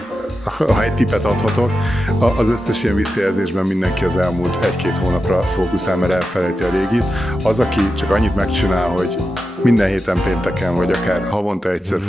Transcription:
0.10 A#3 C#4 F4 C5
0.28 muted clean electric guitar stroke, kick, closed hi-hat
0.50 closed hi-hat
0.68 G1 G3 A#3 F4 A4, kick, closed hi-hat
1.08 D2, closed hi-hat
1.28 G1 G3 A#3 F4 A4, closed hi-hat
1.48 clap, closed hi-hat
1.68 A#3 F4 A4
1.87 kick, closed hi-hat
2.07 G1 G3 A#3 F4 A4, closed hi-hat
2.26 A#3 F4 C5, kick, closed hi-hat
2.47 closed hi-hat
2.66 G3 A#3 F4 A4, closed hi-hat
2.86 D2, closed hi-hat
3.06 clap, closed hi-hat
3.26 G3 A#3 F4 A4
3.45 muted clean electric guitar stroke, closed hi-hat
3.65 closed hi-hat
3.84 F1 F3 C4 E4 F4 A4 E5, kick, closed hi-hat
4.23 C2, closed hi-hat
4.44 F1 F3 C4 E4 F4 A4 C5 E5, closed hi-hat
4.63 clap, closed hi-hat
4.84 E4 F4 A4
5.02 kick, closed hi-hat
5.23 F1 F3 C4 A4 E5, closed hi-hat
5.42 E4 F4 A4, kick, closed hi-hat
5.63 closed hi-hat
5.81 F3 C4 A4 E5, closed hi-hat
6.03 C2, closed hi-hat
6.21 clap, closed hi-hat
6.42 F3 C4 E4 A4
6.60 C4 E4 F4 G4, kick, closed hi-hat
6.82 closed hi-hat
7.00 D2 F3 C4 G4 E5, kick, closed hi-hat
7.21 closed hi-hat
7.40 A1, closed hi-hat
7.60 D2 F3 C4 E4 F4 G4 E5, closed hi-hat
7.79 clap, closed hi-hat
7.99 C4 E4 F4 A4
8.19 kick, closed hi-hat
8.39 D2 F3 C4 G4 E5, closed hi-hat
8.58 C4 E4 F4 G4, kick, closed hi-hat
8.79 closed hi-hat
8.97 F3 C4 G4 E5, closed hi-hat
9.18 A1, closed hi-hat
9.37 clap, closed hi-hat
9.57 F3 C4 E4 G4
9.76 muted clean electric guitar stroke, kick, closed hi-hat
9.98 closed hi-hat
10.15 A#1 F3 C4 C#4 F4 A#4 C5, kick, closed hi-hat
10.56 F1, closed hi-hat
10.76 A#1 F3 A#4 C#5, closed hi-hat
10.95 C#5, muted clean electric guitar stroke, clap, closed hi-hat
11.15 muted clean electric guitar stroke

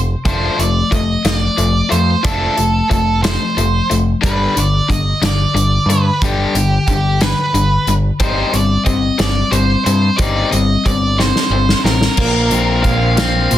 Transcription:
Already playing: F1 F2 C3
0.25 F1 F3 A3 D4 C5, kick, closed hi-hat
0.58 F1 F3 A3 D5, closed hi-hat
0.91 F1 F3 A3 D#5, kick, closed hi-hat
1.25 F1 F3 A3 D#5, snare, closed hi-hat
1.37 D5
1.57 F1 F3 A3, closed hi-hat
1.89 F2 F3 A3 C5, closed hi-hat
2.23 F1 F3 A3 D4 A4, kick, closed hi-hat
2.56 F1 F3 A3, closed hi-hat
2.90 F1 F3 A3 A4, kick, closed hi-hat
3.23 F3 A3 C5, snare, closed hi-hat
3.57 F1 F3 A3, closed hi-hat
3.90 F1 F3 A3, closed hi-hat
4.21 G1 G2 D3 G3, kick, closed hi-hat
4.25 B4
4.55 G1 G2 D3 D5, closed hi-hat
4.89 G1 G2 D3 D#5, kick, closed hi-hat
5.22 G1 G2 D3, snare, closed hi-hat
5.26 D5
5.54 G1 G2 D3, closed hi-hat
5.86 G2 D3 B4, closed hi-hat
5.90 G2
6.22 G1 G2 D3 G3 G4, kick, closed hi-hat
6.55 G1 G2 D3, closed hi-hat
6.87 G1 G2 D3 G4, kick, closed hi-hat
7.21 G2 D3 B4, snare, closed hi-hat
7.54 G1 G2 D3, closed hi-hat
7.87 G1 G2 D3, closed hi-hat
8.20 G1 G3 C4 D#4 C5, kick, closed hi-hat
8.53 G1 G3 C4 D5, closed hi-hat
8.85 G1 G3 C4 D#5, kick, closed hi-hat
9.18 G1 G3 C4 D5, snare, closed hi-hat
9.51 G1 G3 C4 C5, closed hi-hat
9.85 G2 G3 C4 C5, closed hi-hat
10.16 G1 G3 C4 D#4 D5, kick, closed hi-hat
10.51 G1 G3 C4 D#5, closed hi-hat
10.85 G1 G3 C4 D5, kick, closed hi-hat
11.18 G3 C4 C5, snare
11.36 snare
11.50 G1 G3 C4
11.69 snare
11.84 A1 G3 C4 A#4, snare
12.01 snare
12.17 A#1 A#2 F3 A#3, kick, crash
12.51 A#1 A#2 F3 C4, closed hi-hat
12.83 A#1 A#2 F3 A#3 F5, kick, closed hi-hat
13.16 A#2 F3 C4 F5, snare, closed hi-hat
13.50 A#1 A#2 F3 C5, closed hi-hat

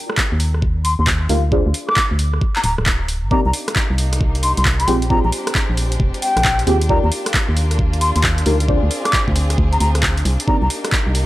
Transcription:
0.10 cross-stick
0.18 kick, clap
0.32 D#2
0.40 open hi-hat
0.54 cross-stick
0.62 kick
0.85 C6, open hi-hat
0.99 D#2 C6
1.07 kick, clap
1.29 D2 D#4 F4 G4 A#4 F5, open hi-hat
1.52 D4 F4 G#4 C5 D5, kick
1.66 D2
1.74 open hi-hat
1.89 D6, cross-stick
1.96 kick, clap
2.11 D2
2.19 open hi-hat
2.34 cross-stick
2.41 kick
2.56 A#5, clap
2.64 D1 A#5, open hi-hat
2.78 D1, cross-stick
2.86 kick, clap
3.08 open hi-hat
3.23 G#1
3.31 C4 D#4 G4 A#4 D5 A#5, kick
3.46 C2 A#5
3.53 open hi-hat
3.68 cross-stick, closed hi-hat
3.76 kick, clap
3.90 C2
3.98 open hi-hat
4.13 cross-stick, closed hi-hat
4.21 kick
4.35 closed hi-hat
4.43 C6, open hi-hat
4.57 C2 C6, closed hi-hat
4.65 kick, clap
4.80 C6, closed hi-hat
4.88 A#1 G#3 C4 F4 G4 G#4 G5, open hi-hat
5.02 closed hi-hat
5.10 C4 F4 G4 G#4 D5 A#5, kick
5.25 A#1 A#5
5.32 open hi-hat
5.47 cross-stick, closed hi-hat
5.55 kick, clap
5.70 A#1
5.77 open hi-hat
5.92 closed hi-hat
6.00 F1, kick
6.14 closed hi-hat
6.22 G5, open hi-hat
6.37 A#1, cross-stick, closed hi-hat
6.45 kick, clap
6.59 closed hi-hat
6.67 D#2 C4 F4 G4 G#4 G5, open hi-hat
6.81 closed hi-hat
6.89 A#3 D#4 F4 G4 A#4 D5 A#5, kick
7.04 D#2 A#5
7.12 open hi-hat
7.26 cross-stick, closed hi-hat
7.34 kick, clap
7.49 D#2
7.57 open hi-hat
7.71 cross-stick, closed hi-hat
7.79 kick
7.93 closed hi-hat
8.01 C6, open hi-hat
8.16 D#2 C6, closed hi-hat
8.24 kick, clap
8.38 closed hi-hat
8.46 D2 D#4 F4 G4 A#4 F5, open hi-hat
8.60 closed hi-hat
8.68 C4 D4 F4 G#4 C5 D5, kick
8.83 D2
8.91 open hi-hat
9.05 D6, cross-stick, closed hi-hat
9.13 kick, clap, closed hi-hat
9.28 D2, kick
9.36 open hi-hat
9.50 cross-stick, closed hi-hat
9.58 D2, kick
9.73 A#5, closed hi-hat
9.80 D2 A#5, open hi-hat
9.95 cross-stick, closed hi-hat
10.03 kick, clap
10.17 closed hi-hat
10.25 C2, open hi-hat
10.40 closed hi-hat
10.48 A#3 C4 D#4 G4 A#4 D5 A#5, kick
10.62 C2 A#5
10.70 open hi-hat
10.85 cross-stick, closed hi-hat
10.92 kick, clap
11.07 C2
11.15 open hi-hat

